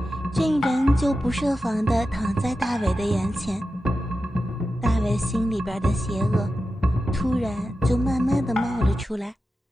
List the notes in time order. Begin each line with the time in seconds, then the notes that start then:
0.12 high woodblock
0.25 taiko high, high woodblock
0.38 taiko low-mid, taiko high, high woodblock
0.63 taiko rim, taiko high
0.87 taiko, taiko low-mid, taiko high, high woodblock
1.13 taiko low-mid, taiko high
1.25 taiko high
1.37 taiko high, high woodblock
1.62 taiko high, high woodblock
1.75 taiko high
1.87 taiko, taiko mid, taiko high, high woodblock
2.12 taiko high
2.25 taiko high, high woodblock
2.37 taiko mid, taiko high, high woodblock
2.62 taiko rim, taiko high
2.86 taiko, taiko mid, taiko high, high woodblock
3.11 taiko mid, taiko high
3.24 taiko high, high woodblock
3.36 taiko high, high woodblock
3.61 taiko high, high woodblock
3.73 taiko high
3.85 taiko, taiko low-mid, taiko high, high woodblock
4.10 taiko high, high woodblock
4.22 taiko high, high woodblock
4.35 taiko low-mid, taiko high, high woodblock
4.49 taiko low-mid
4.60 taiko low-mid, taiko high
4.85 taiko, taiko low-mid, taiko high, high woodblock
4.98 taiko low-mid
5.10 taiko low-mid, taiko high
5.22 taiko low-mid, taiko high, high woodblock
5.34 taiko high, high woodblock
5.59 taiko high, high woodblock
5.72 taiko high
5.84 taiko, taiko low-mid, taiko mid, taiko high, high woodblock
6.09 taiko high, high woodblock
6.21 taiko low-mid, taiko mid, taiko high, high woodblock
6.33 taiko low-mid, taiko mid, taiko high, high woodblock
6.58 taiko high
6.83 taiko, taiko low-mid, taiko mid, taiko high, high woodblock
6.96 taiko low-mid, taiko mid
7.07 taiko low-mid, taiko mid, taiko high
7.20 taiko high, high woodblock
7.32 taiko high, high woodblock
7.57 taiko high, high woodblock
7.70 taiko high
7.82 taiko, taiko low-mid, taiko high, high woodblock
8.07 taiko high
8.19 taiko high, high woodblock
8.31 taiko low-mid, taiko high, high woodblock
8.56 taiko rim, taiko high
8.81 taiko, taiko low-mid, taiko high, high woodblock